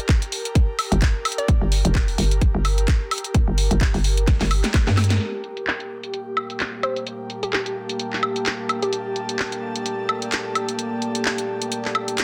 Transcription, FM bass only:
0.92 G1
1.48 G1
1.61 G1
1.85 F1
2.18 G1
2.55 G1
3.34 G1
3.48 G1
3.71 G1
3.94 G1
4.41 G1
4.87 G2

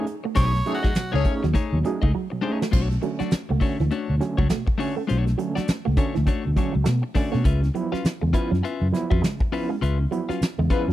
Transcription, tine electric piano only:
0.07 D#4 G#4
0.37 B2 F#3
0.66 A3 C#4 D#4 G#4
0.84 D#4 G#4
0.97 B2 F#3
1.26 A3 C#4 D#4 G#4
1.44 D#4
1.56 D#4 G#4
1.73 B2 F#3
1.85 A3 C#4 D#4 G#4
2.14 D#4 G#4
2.32 B2 F#3
2.43 A3 C#4 D#4 G#4
2.73 B2
2.92 A3 C#4
3.02 D3 A3 C#4
3.32 A3 C#4
3.49 B2
3.61 D3 A3 C#4
3.91 A3 C#4
4.09 B2
4.20 D3 A3 C#4
4.51 B2
4.79 D3 A3 C#4
4.98 A3 C#4
5.10 B2
5.27 A3 C#4
5.38 D3 A3 C#4
5.68 A3 C#4
5.86 B2
5.96 D3 A3 C#4
6.27 A3 C#4
6.45 B2
6.57 D3 A3 C#4
6.86 B2
7.15 D3 A3 C#4
7.34 A3 C#4
7.45 C#3
7.63 B3 E4
7.75 F3 B3 E4
8.04 B3 E4
8.22 C#3
8.34 F3 B3 E4
8.64 B3 E4
8.81 C#3
8.93 F3 B3 E4
9.23 C#3
9.52 F3 B3 E4
9.71 B3 E4
9.82 C#3
10.00 B3 E4
10.11 F3 B3 E4
10.41 B3 E4
10.59 C#3
10.70 F3 B3 E4

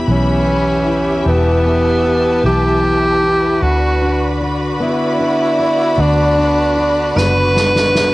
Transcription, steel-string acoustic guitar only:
Already playing: E2 B3 E4
0.07 E3
0.47 B3
0.86 E4
1.25 E2
1.66 B3
2.05 E4
2.44 E3
2.84 B3
3.24 E4
3.63 D3
4.02 D4
4.41 F#4
4.80 B3
5.19 D4
5.59 F#4
5.98 D3
6.38 D4
6.76 F#4
7.15 B3
7.55 D4
7.94 F#4

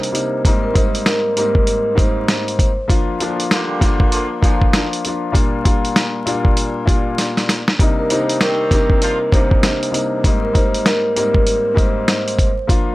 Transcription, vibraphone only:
Already playing: C5
0.63 A#4
0.75 C5
1.06 A#4
1.37 A#4
1.98 C5
7.99 A#4
8.10 C5
8.40 A#4
8.72 A#4
9.32 C5
10.43 A#4
10.54 C5
10.85 A#4
11.16 A#4
11.78 C5

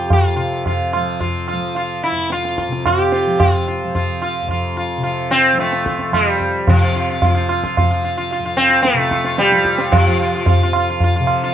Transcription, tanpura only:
Already playing: F2 C3 F3
0.36 C3
0.95 F3
1.53 F3
2.12 F2
2.68 C3
3.27 F3
3.84 F3
4.42 F2
4.97 C3
5.53 F3
6.12 F3
6.68 C3
7.24 F3
7.80 F3
8.39 F2
8.93 C3
9.51 F3
10.08 F3
10.65 F2
11.20 C3

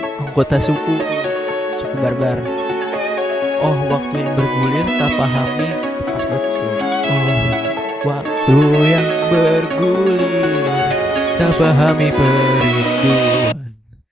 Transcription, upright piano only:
0.03 A4
0.52 D#4
0.76 F#4
1.00 D#4
1.24 F#4
1.48 A4
1.97 C#4
2.21 F#4
2.45 C#4
2.70 F#4
2.94 G#4
3.42 C#4
3.66 F#4
3.90 B3
4.15 D#4
4.39 F#4
4.87 B3
5.11 D#4
5.35 B3
5.59 D#4
5.83 C#4
6.08 E4
6.32 G#4
6.80 C#4
7.04 E4
7.28 C#4
7.53 E4
7.77 A4
8.25 D#4
8.49 F#4
8.74 D#4
8.98 F#4
9.22 A4
9.70 C#4
9.95 F#4
10.19 C#4
10.43 F#4
10.67 G#4
11.16 C#4
11.40 F#4
11.64 B3
11.88 D#4
12.13 F#4
12.61 B3
12.86 D#4
13.09 B3
13.34 D#4

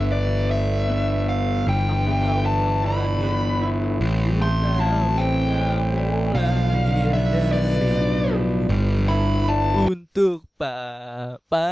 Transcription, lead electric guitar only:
Already playing: E5
0.12 D5
0.51 E5
1.29 F5
1.69 G5
2.46 A5
2.87 B5
4.42 C6
4.80 A5
5.18 G5
6.35 F5
7.13 E5
7.52 D5
9.09 B5
9.48 A5

